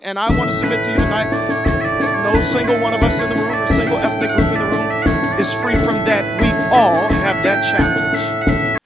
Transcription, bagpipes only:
0.30 8.78 A2 medium
0.30 8.78 A3 medium
0.30 0.64 E5 loud
0.64 0.98 B4 loud
0.98 1.32 C#5 medium
1.32 1.50 D5 medium
1.50 1.65 C#5 medium
1.65 1.81 C#5 medium
1.65 1.68 E5 medium
1.81 2.01 D5 medium
1.81 1.85 E5 medium
2.01 2.06 C#5 loud
2.06 2.14 D5 medium
2.14 2.35 C#5 loud
2.35 2.64 B4 medium
2.64 3.02 A4 medium
2.64 2.67 C#5 medium
3.02 3.19 B4 loud
3.19 3.50 C#5 medium
3.50 3.71 D5 loud
3.50 3.54 E5 loud
3.71 3.87 E5 loud
3.87 4.21 G5 medium
4.21 4.24 F#5 loud
4.21 4.29 G5 medium
4.29 4.38 F#5 medium
4.38 4.56 E5 loud
4.56 4.90 D5 medium
4.90 5.02 E5 medium
5.02 5.06 F#5 medium
5.06 5.32 C#5 medium
5.32 5.40 D5 medium
5.40 5.63 C#5 medium
5.63 5.67 A5 medium
5.67 5.75 F#5 medium
5.75 6.10 E5 loud
6.10 6.39 B4 medium
6.39 6.43 E5 medium
6.43 6.74 C#5 medium
6.74 6.96 D5 medium
6.74 6.78 E5 medium
6.96 7.09 C#5 medium
7.09 7.26 C#5 medium
7.09 7.13 E5 medium
7.26 7.46 E5 medium
7.26 7.29 F#5 medium
7.46 7.77 G5 loud
7.77 8.14 F#5 medium
7.77 7.81 A5 medium
8.14 8.41 E5 medium
8.41 8.49 F#5 medium
8.49 8.75 E5 loud

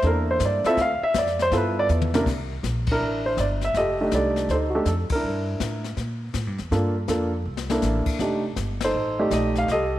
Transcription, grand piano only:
0.04 0.61 A#3 medium
0.04 0.61 D4 medium
0.04 0.61 E4 medium
0.04 0.61 A4 medium
0.04 0.29 A#4 medium
0.31 0.42 C5 medium
0.46 0.67 D5 medium
0.66 0.77 C4 medium
0.66 0.77 E4 medium
0.66 0.77 F4 medium
0.66 0.77 A4 medium
0.66 0.78 E5 loud
0.81 1.03 F5 loud
1.03 1.15 E5 loud
1.18 1.40 D5 medium
1.42 1.53 C5 loud
1.52 2.09 B3 medium
1.52 2.09 E4 medium
1.52 2.09 F4 medium
1.52 2.09 A4 medium
1.57 1.79 B4 medium
1.79 1.86 D5 loud
2.15 2.26 C3 medium
2.15 2.26 A#3 medium
2.15 2.26 D4 medium
2.15 2.26 E4 medium
2.15 2.26 A#4 medium
2.91 3.60 D4 medium
2.91 3.60 E4 medium
2.91 3.25 A#4 medium
3.26 3.39 C5 medium
3.40 3.45 D5 medium
3.65 3.75 E5 medium
3.77 4.00 G4 medium
3.77 4.14 A4 medium
3.77 4.11 D#5 loud
4.01 4.48 A3 medium
4.01 4.47 D4 medium
4.01 4.48 D#4 medium
4.01 4.14 G4 medium
4.15 4.74 G4 medium
4.15 4.51 A4 medium
4.15 4.52 D5 medium
4.51 4.74 D#4 medium
4.51 4.73 A4 medium
4.51 4.56 C5 medium
4.70 4.75 F#4 medium
4.75 4.86 A3 medium
4.75 4.86 D4 medium
4.75 4.86 D#4 medium
4.75 4.80 G4 medium
4.75 4.85 A4 medium
4.87 4.92 A4 medium
5.12 5.83 D4 medium
5.12 5.83 E4 medium
5.12 5.82 A#4 medium
6.71 6.94 A#3 medium
6.71 6.94 D4 medium
6.71 6.94 F4 medium
6.71 6.94 A4 medium
7.08 7.30 A#3 medium
7.08 7.31 D4 medium
7.08 7.31 F4 medium
7.08 7.31 A4 medium
7.71 8.18 A#3 medium
7.71 8.18 D4 medium
7.71 8.18 E4 medium
7.71 8.18 A4 medium
8.21 8.42 A3 medium
8.21 8.42 D4 medium
8.21 8.43 D#4 medium
8.21 8.42 G4 medium
8.84 9.18 D#4 medium
8.84 9.53 A4 medium
8.84 9.21 C5 medium
9.19 9.66 A3 medium
9.19 9.66 D#4 medium
9.19 9.66 G4 medium
9.19 9.66 D5 medium
9.33 9.57 D#5 medium
9.58 9.70 F5 loud
9.72 9.99 G4 medium
9.72 9.99 A4 medium
9.72 9.99 D#5 loud

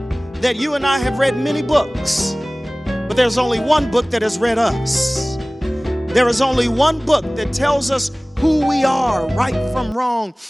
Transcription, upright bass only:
0.10 0.32 E2 medium
0.33 0.99 E2 medium
1.02 1.67 B1 medium
1.72 1.93 E2 medium
1.95 2.16 D#2 medium
2.18 2.83 D#2 medium
2.86 3.51 A#1 medium
3.55 3.76 E2 medium
3.78 3.99 F2 medium
4.01 4.66 F2 medium
4.70 5.35 C2 medium
5.39 5.60 F2 medium
5.61 5.83 D2 loud
5.84 6.50 D2 loud
6.53 7.18 A1 medium
7.22 7.44 D2 medium
7.45 7.67 G1 medium
7.68 8.33 G1 medium
8.37 9.02 D2 medium
9.06 9.27 G1 medium
9.29 9.50 G1 medium
9.51 9.92 G1 loud

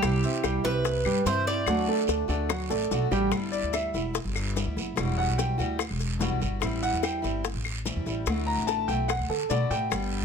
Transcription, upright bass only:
0.02 0.22 C2 loud
0.43 0.63 C2 medium
0.64 1.03 C2 medium
1.05 1.25 G2 medium
1.25 1.65 G2 medium
1.66 1.86 D2 loud
2.08 2.28 D2 medium
2.29 2.68 D2 medium
2.70 2.90 A1 medium
2.91 3.10 B1 medium
3.11 3.30 A1 medium
3.32 3.61 G1 medium
3.63 3.92 D2 medium
3.94 4.23 E1 medium
4.24 4.64 G1 medium
4.66 4.76 D2 medium
4.76 4.96 F#1 medium
4.97 5.27 E1 medium
5.28 5.57 B1 medium
5.59 5.88 D2 medium
5.90 6.29 E1 medium
6.31 6.41 B1 medium
6.42 6.61 G1 medium
6.62 6.92 A1 medium
6.93 7.23 E2 medium
7.24 7.53 G1 medium
7.54 7.94 A1 medium
7.96 8.05 E2 medium
8.06 8.26 A1 medium
8.26 8.56 D2 medium
8.57 8.87 A1 medium
8.88 9.18 B1 medium
9.19 9.28 D2 medium
9.29 9.48 D3 medium
9.50 9.69 B2 medium
9.70 9.89 A2 medium
9.91 10.21 G1 medium

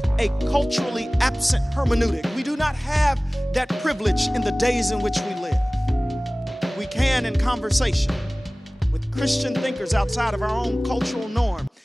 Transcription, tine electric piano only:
0.39 1.43 B3 medium
0.39 1.44 D#4 medium
0.39 1.44 F#4 medium
0.39 1.45 A#4 medium
1.85 2.13 B3 medium
1.85 2.14 D#4 medium
1.85 2.14 F4 medium
1.85 2.14 G#4 medium
4.05 5.09 A#3 medium
4.05 5.09 C#4 medium
4.05 5.10 D#4 medium
4.05 5.10 G#4 medium
5.87 6.15 C4 medium
5.87 6.16 D4 medium
5.87 6.16 F4 medium
5.87 6.17 G#4 medium
6.97 8.01 C4 medium
6.97 8.02 D4 medium
6.97 8.02 F4 medium
6.97 8.03 G#4 medium
9.15 9.70 C4 medium
9.15 9.71 D4 medium
9.15 9.71 G4 medium
9.15 9.71 B4 medium
10.63 10.71 B3 medium
10.63 11.18 D4 medium
10.63 11.18 G4 medium
10.63 11.19 B4 medium
10.70 11.20 C4 medium

